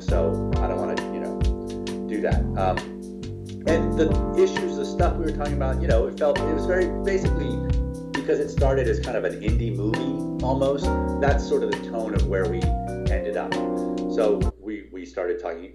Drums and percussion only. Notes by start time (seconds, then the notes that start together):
0.08 kick, closed hi-hat, shaker
0.34 shaker
0.53 kick, closed hi-hat
0.78 shaker
0.97 cross-stick, closed hi-hat, shaker
1.25 shaker
1.41 kick, closed hi-hat, shaker
1.67 closed hi-hat, shaker
1.87 cross-stick, closed hi-hat, shaker
2.13 shaker
2.32 kick, closed hi-hat, shaker
2.59 shaker
2.77 cross-stick, closed hi-hat, shaker
3.02 shaker
3.23 closed hi-hat
3.46 closed hi-hat, shaker
3.68 closed hi-hat, shaker
3.92 shaker
4.11 kick, closed hi-hat, shaker
4.36 closed hi-hat, shaker
4.56 cross-stick, closed hi-hat, shaker
4.83 shaker
4.99 kick, closed hi-hat, shaker
5.26 closed hi-hat, shaker
5.45 cross-stick, closed hi-hat, shaker
5.72 shaker
5.90 kick, closed hi-hat, shaker
6.17 closed hi-hat, shaker
6.36 cross-stick, closed hi-hat, shaker
6.61 shaker
6.80 closed hi-hat, shaker
7.04 closed hi-hat, shaker
7.25 kick, closed hi-hat, shaker
7.50 shaker
7.70 kick, closed hi-hat
7.94 shaker
8.14 cross-stick, closed hi-hat, shaker
8.41 shaker
8.58 kick, closed hi-hat, shaker
8.84 closed hi-hat, shaker
9.03 cross-stick, closed hi-hat, shaker
9.30 shaker
9.48 kick, closed hi-hat, shaker
9.75 shaker
9.94 cross-stick, closed hi-hat, shaker
10.19 shaker
10.40 closed hi-hat
10.62 closed hi-hat, shaker
10.84 closed hi-hat, shaker
11.08 shaker
11.28 kick, closed hi-hat
11.52 shaker
11.72 cross-stick, closed hi-hat, shaker
11.99 shaker
12.16 kick, closed hi-hat, shaker
12.42 closed hi-hat, shaker
12.62 kick, cross-stick, closed hi-hat, shaker
12.88 shaker
13.06 kick, closed hi-hat, shaker
13.33 shaker
13.52 cross-stick, closed hi-hat, shaker
13.77 shaker
13.98 closed hi-hat
14.20 closed hi-hat, shaker
14.41 kick, closed hi-hat, shaker